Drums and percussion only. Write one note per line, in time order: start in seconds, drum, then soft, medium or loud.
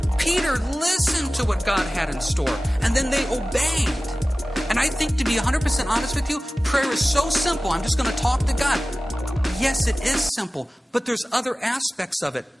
0.03 kick loud
0.03 closed hi-hat medium
0.12 shaker soft
0.21 closed hi-hat medium
0.21 shaker medium
0.38 snare loud
0.38 closed hi-hat medium
0.55 kick medium
0.55 closed hi-hat medium
0.55 shaker medium
0.73 closed hi-hat medium
0.82 shaker soft
0.90 closed hi-hat medium
0.90 shaker medium
0.99 kick loud
1.08 snare loud
1.08 closed hi-hat medium
1.16 shaker soft
1.25 closed hi-hat medium
1.25 shaker medium
1.43 kick loud
1.43 closed hi-hat medium
1.51 shaker soft
1.60 closed hi-hat medium
1.60 shaker medium
1.78 snare loud
1.78 closed hi-hat medium
1.95 closed hi-hat medium
1.95 shaker medium
2.12 closed hi-hat medium
2.21 shaker soft
2.30 kick loud
2.30 closed hi-hat medium
2.30 shaker medium
2.47 snare loud
2.47 closed hi-hat medium
2.65 kick loud
2.65 closed hi-hat medium
2.65 shaker medium
2.82 kick loud
2.82 closed hi-hat loud
2.91 shaker soft
3.00 closed hi-hat medium
3.00 shaker medium
3.17 snare loud
3.17 closed hi-hat medium
3.35 closed hi-hat medium
3.35 shaker medium
3.52 closed hi-hat medium
3.61 shaker soft
3.69 closed hi-hat medium
3.69 shaker medium
3.78 kick loud
3.87 snare loud
3.87 closed hi-hat medium
4.04 closed hi-hat medium
4.04 shaker medium
4.22 kick loud
4.22 closed hi-hat medium
4.30 shaker soft
4.39 closed hi-hat medium
4.39 shaker medium
4.57 snare loud
4.57 closed hi-hat medium
4.74 closed hi-hat medium
4.74 shaker medium
4.91 closed hi-hat medium
5.00 shaker soft
5.09 kick loud
5.09 closed hi-hat medium
5.09 shaker medium
5.26 snare loud
5.26 closed hi-hat medium
5.44 kick loud
5.44 closed hi-hat medium
5.44 shaker medium
5.61 kick loud
5.61 closed hi-hat loud
5.70 shaker soft
5.79 closed hi-hat medium
5.79 shaker medium
5.96 snare loud
5.96 closed hi-hat loud
6.05 shaker soft
6.14 kick medium
6.14 closed hi-hat medium
6.14 shaker medium
6.31 closed hi-hat loud
6.40 shaker soft
6.48 closed hi-hat medium
6.48 shaker medium
6.57 kick loud
6.66 snare medium
6.66 closed hi-hat loud
6.75 snare medium
6.75 shaker soft
6.83 snare medium
6.83 closed hi-hat medium
6.83 shaker medium
6.92 snare medium
7.01 kick loud
7.01 closed hi-hat loud
7.01 crash medium
7.10 shaker soft
7.18 closed hi-hat medium
7.18 shaker medium
7.36 snare loud
7.36 closed hi-hat loud
7.53 closed hi-hat medium
7.53 shaker medium
7.71 closed hi-hat loud
7.79 shaker soft
7.88 kick loud
7.88 closed hi-hat medium
7.88 shaker medium
8.05 snare loud
8.05 closed hi-hat loud
8.23 kick loud
8.23 closed hi-hat medium
8.23 shaker medium
8.40 kick loud
8.40 closed hi-hat loud
8.49 shaker soft
8.58 closed hi-hat medium
8.58 shaker medium
8.75 snare loud
8.75 closed hi-hat loud
8.93 closed hi-hat medium
8.93 shaker medium
9.10 closed hi-hat loud
9.19 shaker soft
9.28 closed hi-hat medium
9.28 shaker medium
9.36 kick loud
9.45 snare loud
9.45 closed hi-hat loud
9.62 closed hi-hat medium
9.62 shaker medium
9.80 kick loud
9.80 closed hi-hat loud
9.89 shaker soft
9.97 closed hi-hat medium
9.97 shaker medium
10.15 snare loud
10.15 closed hi-hat loud